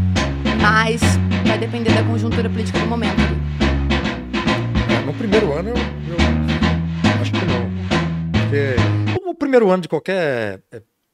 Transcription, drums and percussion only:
0.16 kick soft
0.16 snare medium
0.16 hi-hat pedal medium
0.45 snare soft
0.58 brush sweep medium
0.58 kick soft
0.58 snare soft
1.02 kick soft
1.02 snare medium
1.02 hi-hat pedal medium
1.31 snare soft
1.45 brush sweep medium
1.45 kick soft
1.45 snare soft
1.88 kick soft
1.88 snare medium
1.88 hi-hat pedal medium
2.31 brush sweep medium
2.31 kick soft
2.31 snare soft
2.74 kick soft
2.74 snare medium
2.74 hi-hat pedal medium
3.03 snare soft
3.17 brush sweep medium
3.17 kick soft
3.17 snare soft
3.60 kick soft
3.60 snare medium
3.60 hi-hat pedal medium
3.90 snare soft
4.03 brush sweep soft
4.03 kick soft
4.03 snare soft
4.33 snare medium
4.46 kick soft
4.46 snare medium
4.46 hi-hat pedal medium
4.75 kick medium
4.75 snare soft
4.89 brush sweep medium
4.89 kick soft
4.89 snare soft
5.32 kick soft
5.32 snare medium
5.32 hi-hat pedal medium
5.75 brush sweep soft
5.75 kick soft
5.75 snare soft
6.18 kick soft
6.18 snare medium
6.18 hi-hat pedal medium
6.48 snare soft
6.61 brush sweep soft
6.61 kick soft
6.61 snare medium
7.04 kick soft
7.04 snare medium
7.04 hi-hat pedal medium
7.33 snare soft
7.47 brush sweep medium
7.47 kick soft
7.47 snare soft
7.91 kick soft
7.91 snare medium
7.91 hi-hat pedal medium
8.34 brush sweep medium
8.34 kick soft
8.34 snare soft
8.77 kick soft
8.77 snare medium
8.77 hi-hat pedal medium
9.06 snare soft

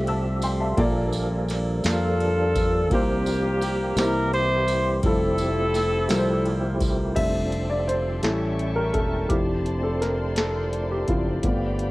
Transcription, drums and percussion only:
0.07 ride soft
0.42 ride medium
0.42 tambourine medium
0.78 kick loud
0.78 ride medium
1.13 ride soft
1.13 tambourine medium
1.49 snare soft
1.49 ride medium
1.49 tambourine soft
1.84 snare loud
1.84 ride medium
1.84 tambourine medium
2.21 ride soft
2.55 kick medium
2.55 ride medium
2.55 tambourine medium
2.91 kick loud
2.91 ride medium
3.26 ride soft
3.26 tambourine medium
3.62 ride medium
3.62 tambourine medium
3.97 snare loud
3.97 ride medium
3.97 tambourine medium
4.34 ride soft
4.68 ride medium
4.68 tambourine medium
5.03 kick loud
5.03 ride medium
5.38 ride soft
5.38 tambourine medium
5.74 snare soft
5.74 ride medium
5.74 tambourine soft
6.09 snare loud
6.09 ride medium
6.09 tambourine medium
6.45 ride soft
6.80 kick medium
6.80 ride medium
6.80 tambourine medium
7.16 kick medium
7.16 closed hi-hat medium
7.16 crash medium
7.52 closed hi-hat soft
7.89 closed hi-hat medium
8.23 snare medium
8.23 closed hi-hat medium
8.59 closed hi-hat soft
8.94 kick medium
8.94 closed hi-hat medium
9.30 kick medium
9.30 closed hi-hat medium
9.66 closed hi-hat soft
10.02 snare soft
10.02 closed hi-hat medium
10.36 snare medium
10.36 closed hi-hat medium
10.73 closed hi-hat soft
11.08 kick medium
11.08 closed hi-hat medium
11.43 kick medium
11.43 closed hi-hat medium
11.79 closed hi-hat soft

